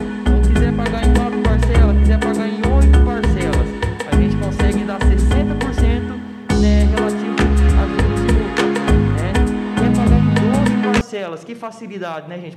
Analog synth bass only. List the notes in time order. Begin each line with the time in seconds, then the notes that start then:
0.26 B1
0.56 G#1
1.03 B1
1.45 B1
1.75 C#2
2.64 C#2
3.23 G#1
4.12 G#1
5.02 B1
5.31 G#1
5.78 B1
6.50 C#2
7.39 C#2
7.99 G#1
8.88 G#1
9.77 B1
10.06 G#1
10.54 B1
10.96 B1